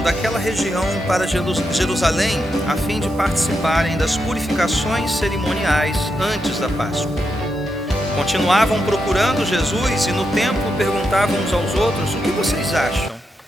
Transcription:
0.07 G2 G3 B3 D4 G4 B4 D5 F#5, kick, crash
0.33 G3 D4, open hi-hat
0.47 snare
0.56 G3 D4 G4 B4 D5 G5, snare, open hi-hat
0.82 G2 G3 B3 D4 E5, kick, open hi-hat
1.05 G3 D4 G4 B4 D5, open hi-hat
1.31 E2 G3 D4 D5, kick, open hi-hat
1.55 G3 B3 D4 G4 B4 D5, snare, open hi-hat
1.80 B2 G3 D4 B4, kick, open hi-hat
2.03 D2 G3 D4 G4 B4 D5, kick, open hi-hat
2.29 G3 B3 D4, open hi-hat
2.42 snare
2.52 G3 D4 G4 B4 D5, snare, open hi-hat
2.77 D2 G3 D4, kick, open hi-hat
3.01 G3 D4 G4 B4 D5, open hi-hat
3.26 E2 G3 B3 D4, kick, open hi-hat
3.50 G3 D4 G4 B4 D5, snare, open hi-hat
3.74 E2 G3 D4 E5, kick, open hi-hat
3.98 D2 D3 D4 F#4 A4 D5 F#5, kick, open hi-hat
4.25 D3 D4, open hi-hat
4.38 snare
4.47 D3 D4 F#4 A4 D5 G5, snare, open hi-hat
4.72 D2 D3 D4 F#4 A5, kick, open hi-hat
4.94 D3 F#4 A4 D5, open hi-hat
4.99 D4
5.21 C#2 D3 D4 B5, kick, open hi-hat
5.44 D3 D4 F#4 A4 E5, snare, open hi-hat
5.69 F#2 D3 D4 A5, kick, open hi-hat
5.93 A1 D3 D4 F#4 A4 D5, kick, open hi-hat
6.19 D3 D4 F#4, open hi-hat
6.43 D3 D4 F#4 A4 D5, snare, open hi-hat
6.68 A1 D3 D4, kick, open hi-hat
6.91 D3 D4 F#4 A4 D5, open hi-hat
7.17 C#2 D3 D4 F#4, kick, open hi-hat
7.40 D3 D4 F#4 A4 C#5
7.66 D3 D4
7.88 G1 G2 D3 G3 G4 B4 D5, kick, crash
7.92 G3 B3 D4 G4
8.14 G5, open hi-hat
8.37 G4 B4 D5 F#5, snare, open hi-hat
8.62 G2 D3 G3 G4 B4 D5 E5, kick, open hi-hat
8.86 G2 D3 G3 B3 D4 G4 B4 D5, open hi-hat
8.90 G4
9.11 G1, kick, open hi-hat
9.33 G2 G4 B4 D5, snare, open hi-hat
9.38 D3 G3
9.57 D2 B4, kick, open hi-hat
9.73 snare
9.82 G1 G2 D3 G3 B3 D4 G4 B4 D5, kick, open hi-hat
9.87 G3 G4
10.09 open hi-hat
10.31 G4 B4 D5, snare, open hi-hat
10.55 G2 D3 G3 G4 B4 D5, kick, open hi-hat
10.79 G2 D3 G3 B3 D4 G4 B4 D5, open hi-hat
10.83 G4
11.03 G1, kick, open hi-hat
11.25 G2 D4 G4 B4 C#5, snare, open hi-hat
11.29 D3 G3
11.52 G1, kick, open hi-hat
11.66 snare
11.74 G1 G2 D3 G3 G4 B4 D5, kick, crash
11.78 G3 B3 D4 G4
11.98 G5, open hi-hat
12.23 G4 B4 D5 F#5, snare, open hi-hat
12.46 G2 D3 G3 G4 B4 E5, kick, open hi-hat
12.50 G2 D5
12.72 G2 D3 G3 B3 D4 G4 B4 D5, open hi-hat
12.95 G1, kick, open hi-hat

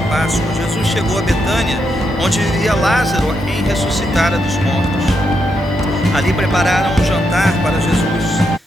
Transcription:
Already playing: A1 A2 G3 A3 G4 A4 C5 E5
0.03 A2 E3
0.07 A2 E3 C6, floor tom
0.14 A2 E3 C6
0.22 A2 C6
0.26 E3 C6
0.33 A1 A2 E3 G3 A4 B5, snare, floor tom
0.39 A2 E3 B5
0.48 A2 E3 B5
0.56 A2 E3 B5
0.64 A2 E3 B5
0.71 A2 E3 B5
0.79 A2 E3 C4 B5, mid tom
0.87 A2 E3 B5
0.94 A2 E3 B5
1.02 A2 E3 B5, floor tom
1.09 A2 E3 B5
1.17 A2 E3 B5
1.26 E1 A2 E3 A4, kick, snare, floor tom
1.30 A2 E3 G3 A5
1.38 A2 A5
1.42 E3 A5
1.49 A2 E3 A5
1.54 A2 E3, floor tom
1.60 A5
1.64 A2 E3 A5
1.72 A2 E3
1.77 A2 C4 C5 B5
1.82 E3
1.87 A2 E3 B5
1.94 A2 E3 B5
2.01 A2 E3 B5, floor tom
2.08 A2 E3 B5
2.17 A2 E3 B5
2.23 A1 A2 E3 B5, snare, mid tom
2.32 A2 E3 B5
2.40 A2 E3 B5
2.46 A2 B5, floor tom
2.50 E3 B5
2.58 A2 E3 B5
2.65 A2 E3 B5
2.72 A2 E3 G3 C5 G5, floor tom
2.80 A2 E3 G5
2.88 A2 E3 G5
2.94 A2 E3 G5
3.02 A2 E3 G5
3.09 A2 E3 G5
3.19 G1 G2 D3 G3 D5 F5 B5, kick, snare, floor tom
3.27 G2 D3 B5
3.34 G2 D3 B5
3.42 G2 D3 B5
3.50 G2 D3 B5
3.57 G2 D3 B5
3.65 D2 G2 D3 D5 B5, kick, floor tom, mid tom
3.73 G2 D3 B5
3.81 G2 D3 B5
3.88 G2 D3 B5, floor tom
3.96 G2 D3 B5
4.03 G2 D3 B5
4.10 G1 G2 D3 A5 B5, snare, floor tom
4.15 D3 F3
4.20 G2 A5
4.27 G2 D3 A5
4.35 G2 D3 A5
4.42 G2 D3 A5
4.51 G2 D3 A5
4.58 F2 G2 D3 B3 A5, mid tom
4.65 G2 D3 A5
4.74 G2 D3 A5
4.81 G2 D3 A5, floor tom
4.88 G2 D3 A5
4.96 G2 D3 A5
5.03 G2 D3 A5
5.08 G1 F3 E5 G5, kick, snare, floor tom
5.12 G2 D3 G5
5.19 G2 D3
5.24 D3 G5
5.28 G2
5.32 G2 D3 G5, floor tom
5.41 G2 D3 G5
5.49 G2 D3 G5
5.56 G1 G2 D3 B3 D5 B5
5.63 G2 D3 B5
5.71 G2 D3 B5
5.79 G2 D3 B5, floor tom
5.87 G2 D3 B5
5.95 G2 D3 B5
6.02 G#1 G2 D3 F4 B5, snare, mid tom
6.09 D3 B5
6.13 G2 B5
6.20 G2 D3 B5
6.27 G2 D3, floor tom, mid tom
6.31 D3 B5
6.36 G2 B5
6.43 G2 D3 B5
6.50 G2 D3 F3 A4 G5, floor tom
6.57 G2 D3 G5
6.64 G2 D3 G5
6.71 G2 D3 G5
6.79 D3 G5
6.83 G2
6.88 G2 D3 G5
6.97 A1 A2 D3 A3 F4 D5 G5 A5, kick, snare, floor tom
7.04 A2 D3 A5
7.13 A2 D3 A5
7.20 A2 D3 A5
7.28 A2 D3 A5
7.35 A2 D3 A5
7.43 A1 A2 D3 F3 F5 A5, snare, mid tom
7.51 A2 D3 A5
7.59 A2 D3 A5
7.66 A2 D3 A5, floor tom
7.73 A2 D3 A5
7.81 A2 D3 A5
7.88 A1 A2 D3 F3 A4 G5 A5, snare, floor tom
7.97 A2 D3 G5
8.05 A2 D3 G5
8.13 A2 D3 G5
8.20 A2 D3 G5
8.28 A2 D3 G5
8.37 A2 D3 C4 G5, snare, mid tom
8.45 A2 D3 G5
8.51 A2 D3 G5

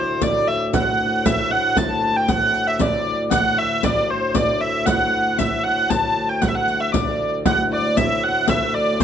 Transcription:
Already playing: D2 A2 C5
0.22 D5, riq, frame drum
0.48 E5, frame drum
0.73 F#5, riq, frame drum
1.26 E5, riq, frame drum
1.51 F#5, frame drum
1.77 A5, riq, frame drum
2.17 G5
2.28 F#5, riq, frame drum
2.54 riq
2.68 E5
2.79 D5, riq, frame drum
3.31 D2 A2 F#5, riq, frame drum
3.59 E5, frame drum
3.83 D5, riq, frame drum
4.10 C5
4.35 D5, riq, frame drum
4.61 E5, frame drum
4.86 F#5, riq, frame drum
5.39 E5, riq, frame drum
5.64 F#5, frame drum
5.90 A5, riq, frame drum
6.29 G5
6.42 F#5, riq, frame drum
6.49 E5
6.55 F#5
6.68 riq
6.81 E5
6.92 D5, riq, frame drum
7.45 D2 A2 F#5, riq, frame drum
7.73 D5
7.97 E5, riq, frame drum
8.24 F#5
8.48 E5, riq, frame drum
8.74 D5
9.00 riq, frame drum

